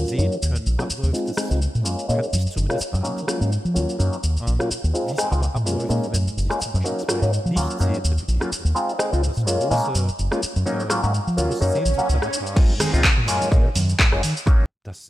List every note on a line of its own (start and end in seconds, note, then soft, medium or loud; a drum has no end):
0.00 0.15 F#3 medium
0.00 0.16 A#3 medium
0.00 0.16 C#4 medium
0.00 0.16 F4 medium
0.08 shaker soft
0.17 0.27 F#2 medium
0.17 0.35 F#3 medium
0.17 0.35 A#3 medium
0.17 0.35 C#4 medium
0.17 0.35 D#4 medium
0.17 shaker soft
0.32 shaker soft
0.42 0.55 D#2 medium
0.42 shaker medium
0.56 muted fingered electric bass stroke soft
0.56 shaker soft
0.66 0.75 A#1 medium
0.66 shaker soft
0.79 0.88 F#3 medium
0.79 0.88 A#3 medium
0.79 0.88 C#4 medium
0.79 0.88 F4 medium
0.79 cross-stick medium
0.79 shaker soft
0.90 muted fingered electric bass stroke soft
0.90 shaker medium
1.03 1.10 D#2 medium
1.03 shaker soft
1.13 1.30 G#3 medium
1.13 1.30 C4 medium
1.13 1.31 D#4 medium
1.13 1.31 F4 medium
1.13 shaker soft
1.27 shaker soft
1.37 1.48 G#3 medium
1.37 1.48 C4 medium
1.37 1.49 D#4 medium
1.37 1.49 G#4 medium
1.37 cross-stick medium
1.37 shaker medium
1.50 1.66 C#2 medium
1.50 1.59 G#3 medium
1.50 1.59 C4 medium
1.50 1.60 D#4 medium
1.50 1.60 F4 medium
1.50 shaker soft
1.62 shaker soft
1.75 1.85 A#2 medium
1.75 shaker soft
1.84 1.94 F#2 medium
1.84 2.06 G#3 medium
1.84 2.06 A#3 medium
1.84 2.06 C#4 medium
1.84 2.06 F4 medium
1.84 shaker medium
1.99 shaker soft
2.08 2.18 A#2 medium
2.08 2.26 G#3 medium
2.08 2.26 A#3 medium
2.08 2.26 C#4 medium
2.08 2.26 D#4 medium
2.08 shaker soft
2.23 shaker soft
2.33 2.45 F#2 medium
2.33 shaker medium
2.46 muted fingered electric bass stroke soft
2.46 shaker soft
2.56 2.65 F#1 medium
2.56 shaker soft
2.69 2.78 G#3 medium
2.69 2.79 A#3 medium
2.69 2.79 C#4 medium
2.69 2.79 F4 medium
2.69 cross-stick medium
2.69 shaker soft
2.80 muted fingered electric bass stroke soft
2.80 shaker medium
2.93 3.00 F#2 medium
2.93 shaker soft
3.03 3.21 F#3 medium
3.03 3.21 A#3 medium
3.03 3.21 C#4 medium
3.03 3.21 D#4 loud
3.03 shaker soft
3.18 shaker soft
3.27 3.39 F#3 medium
3.27 3.39 A#3 medium
3.27 3.39 C#4 medium
3.27 3.39 F4 medium
3.27 cross-stick medium
3.27 shaker medium
3.40 3.56 G#2 medium
3.40 3.50 F#3 medium
3.40 3.50 A#3 medium
3.40 3.50 C#4 medium
3.40 3.50 D#4 medium
3.40 shaker soft
3.52 shaker soft
3.65 3.77 F3 medium
3.65 shaker soft
3.74 3.84 D#2 medium
3.74 3.96 F#3 medium
3.74 3.96 A#3 medium
3.74 3.96 C#4 medium
3.74 3.97 F4 medium
3.74 shaker medium
3.89 shaker soft
3.99 4.08 F#2 medium
3.99 4.16 F#3 medium
3.99 4.16 A#3 medium
3.99 4.16 C#4 medium
3.99 4.16 D#4 medium
3.99 shaker soft
4.13 shaker soft
4.23 4.36 D#2 medium
4.23 shaker medium
4.36 muted fingered electric bass stroke soft
4.36 shaker soft
4.47 4.56 A#1 medium
4.47 shaker soft
4.59 4.69 F#3 medium
4.59 4.69 A#3 medium
4.59 4.69 C#4 medium
4.59 4.69 F4 medium
4.59 cross-stick medium
4.59 shaker soft
4.71 muted fingered electric bass stroke soft
4.71 shaker medium
4.84 4.91 D#2 medium
4.84 shaker soft
4.94 5.11 G#3 medium
4.94 5.11 C4 medium
4.94 5.11 D#4 medium
4.94 5.12 F4 medium
4.94 shaker soft
5.08 shaker soft
5.18 5.29 G#3 medium
5.18 5.29 C4 medium
5.18 5.30 D#4 medium
5.18 5.30 G#4 medium
5.18 cross-stick medium
5.18 shaker medium
5.31 5.46 C#2 medium
5.31 5.40 G#3 medium
5.31 5.40 C4 medium
5.31 5.41 D#4 medium
5.31 5.41 F4 medium
5.31 shaker soft
5.43 shaker soft
5.55 5.66 A#2 medium
5.55 shaker soft
5.66 5.75 F#2 medium
5.66 5.87 G#3 medium
5.66 5.87 A#3 medium
5.66 5.87 C#4 medium
5.66 5.87 F4 medium
5.66 shaker medium
5.80 shaker soft
5.89 5.98 A#2 medium
5.89 6.06 G#3 medium
5.89 6.07 A#3 medium
5.89 6.07 C#4 medium
5.89 6.07 D#4 medium
5.89 shaker soft
6.03 shaker soft
6.13 6.26 F#2 medium
6.13 shaker medium
6.26 muted fingered electric bass stroke soft
6.26 shaker soft
6.37 6.46 F#1 medium
6.37 shaker soft
6.50 6.59 G#3 medium
6.50 6.59 A#3 medium
6.50 6.59 C#4 medium
6.50 6.60 F4 medium
6.50 cross-stick medium
6.50 shaker soft
6.61 muted fingered electric bass stroke soft
6.61 shaker medium
6.74 6.81 F#2 medium
6.74 shaker soft
6.84 7.02 F#3 medium
6.84 7.02 A#3 medium
6.84 7.02 C#4 medium
6.84 7.02 D#4 medium
6.84 shaker soft
6.99 shaker soft
7.08 7.20 F#3 medium
7.08 7.20 A#3 medium
7.08 7.20 C#4 medium
7.08 7.20 F4 medium
7.08 cross-stick medium
7.08 shaker medium
7.22 7.37 G#2 medium
7.22 7.31 F#3 medium
7.22 7.31 A#3 medium
7.22 7.31 C#4 medium
7.22 7.31 D#4 medium
7.22 shaker soft
7.33 shaker soft
7.45 7.58 F3 medium
7.45 shaker soft
7.56 7.65 D#2 medium
7.56 7.77 F#3 medium
7.56 7.78 A#3 medium
7.56 7.78 C#4 medium
7.56 7.78 F4 medium
7.56 shaker medium
7.70 shaker soft
7.80 7.89 F#2 medium
7.80 7.97 F#3 medium
7.80 7.97 A#3 medium
7.80 7.97 C#4 medium
7.80 7.97 D#4 medium
7.80 shaker soft
7.94 shaker soft
8.04 8.17 D#2 medium
8.04 shaker medium
8.17 muted fingered electric bass stroke soft
8.17 shaker soft
8.28 8.37 A#1 medium
8.28 shaker soft
8.40 8.50 F#3 medium
8.40 8.50 A#3 medium
8.40 8.50 C#4 medium
8.40 8.50 F4 medium
8.40 cross-stick medium
8.40 shaker soft
8.52 muted fingered electric bass stroke soft
8.52 shaker medium
8.65 8.72 D#2 medium
8.65 shaker soft
8.75 8.92 G#3 medium
8.75 8.92 C4 medium
8.75 8.93 D#4 medium
8.75 8.93 F4 medium
8.75 shaker soft
8.89 shaker soft
8.99 9.10 G#3 medium
8.99 9.10 C4 medium
8.99 9.10 D#4 medium
8.99 9.11 G#4 medium
8.99 cross-stick medium
8.99 shaker medium
9.12 9.28 C#2 medium
9.12 9.21 G#3 medium
9.12 9.22 C4 medium
9.12 9.22 D#4 medium
9.12 9.22 F4 medium
9.12 shaker soft
9.24 shaker soft
9.37 9.47 A#2 medium
9.37 shaker soft
9.47 9.56 F#2 medium
9.47 9.68 G#3 medium
9.47 9.68 A#3 medium
9.47 9.68 C#4 medium
9.47 9.68 F4 medium
9.47 shaker medium
9.61 shaker soft
9.70 9.80 A#2 medium
9.70 9.88 G#3 medium
9.70 9.88 A#3 medium
9.70 9.88 C#4 medium
9.70 9.88 D#4 loud
9.70 shaker soft
9.85 shaker soft
9.95 10.08 F#2 medium
9.95 shaker medium
10.08 muted fingered electric bass stroke soft
10.08 shaker soft
10.19 10.27 F#1 medium
10.19 shaker soft
10.31 10.40 G#3 medium
10.31 10.41 A#3 medium
10.31 10.41 C#4 medium
10.31 10.41 F4 medium
10.31 cross-stick medium
10.31 shaker soft
10.43 muted fingered electric bass stroke soft
10.43 shaker medium
10.56 10.63 F#2 medium
10.56 shaker soft
10.66 10.83 F#3 medium
10.66 10.83 A#3 medium
10.66 10.83 C#4 medium
10.66 10.83 D#4 loud
10.66 shaker soft
10.80 shaker soft
10.90 11.01 F#3 medium
10.90 11.01 A#3 medium
10.90 11.01 C#4 medium
10.90 11.01 F4 medium
10.90 cross-stick medium
10.90 shaker medium
11.03 11.18 G#2 medium
11.03 11.12 F#3 medium
11.03 11.12 A#3 medium
11.03 11.12 C#4 medium
11.03 11.12 D#4 medium
11.03 shaker soft
11.14 shaker soft
11.27 11.39 F3 medium
11.27 shaker soft
11.37 11.46 D#2 medium
11.37 11.58 F#3 medium
11.37 11.59 A#3 medium
11.37 11.59 C#4 medium
11.37 11.59 F4 medium
11.37 shaker medium
11.51 shaker soft
11.61 11.70 F#2 medium
11.61 11.78 F#3 medium
11.61 11.78 A#3 medium
11.61 11.78 C#4 medium
11.61 11.78 D#4 loud
11.61 swell medium
11.61 shaker soft
11.75 shaker soft
11.85 11.94 A#1 medium
11.85 shaker medium
11.98 12.07 F#3 medium
11.98 12.07 A#3 medium
11.98 12.07 C#4 medium
11.98 12.07 F#4 medium
11.98 shaker soft
12.09 12.18 C#2 medium
12.09 shaker soft
12.22 cross-stick medium
12.22 shaker soft
12.33 shaker medium
12.46 shaker soft
12.56 12.73 G#3 medium
12.56 12.73 C4 medium
12.56 12.74 D#4 medium
12.56 12.74 F4 loud
12.56 kick loud
12.56 crash loud
12.56 high conga medium
12.56 shaker soft
12.70 shaker soft
12.80 12.91 G#3 medium
12.80 12.92 C4 medium
12.80 12.92 D#4 medium
12.80 12.92 G#4 loud
12.80 cross-stick medium
12.80 open hi-hat loud
12.80 low conga loud
12.80 shaker loud
12.80 shaker medium
12.93 13.08 C#2 loud
12.93 13.02 G#3 medium
12.93 13.02 C4 medium
12.93 13.03 D#4 medium
12.93 13.03 F4 medium
12.93 shaker soft
13.04 kick loud
13.04 clap loud
13.04 shaker soft
13.18 13.28 A#2 medium
13.18 shaker soft
13.28 13.37 F#2 medium
13.28 13.49 G#3 medium
13.28 13.49 A#3 medium
13.28 13.49 C#4 medium
13.28 13.49 F4 medium
13.28 open hi-hat medium
13.28 shaker loud
13.28 shaker medium
13.41 high conga medium
13.41 shaker soft
13.51 13.61 A#2 loud
13.51 13.69 G#3 medium
13.51 13.69 A#3 medium
13.51 13.69 C#4 medium
13.51 13.69 D#4 loud
13.51 kick loud
13.51 shaker medium
13.51 shaker soft
13.65 shaker soft
13.75 13.92 F#2 medium
13.75 open hi-hat loud
13.75 high conga medium
13.75 low conga medium
13.75 shaker medium
13.88 shaker soft
13.99 kick loud
13.99 clap loud
13.99 shaker soft
13.99 shaker medium
14.12 14.20 F#1 loud
14.12 14.21 G#3 medium
14.12 14.21 A#3 medium
14.12 14.21 C#4 medium
14.12 14.22 F4 medium
14.12 cross-stick medium
14.12 shaker soft
14.23 14.32 D#3 medium
14.23 open hi-hat medium
14.23 shaker loud
14.23 shaker medium
14.37 shaker soft
14.46 14.64 F#3 loud
14.46 14.64 A#3 medium
14.46 14.64 C#4 medium
14.46 14.64 D#4 loud
14.46 kick loud
14.46 high conga medium
14.46 shaker medium
14.46 shaker soft
14.60 shaker soft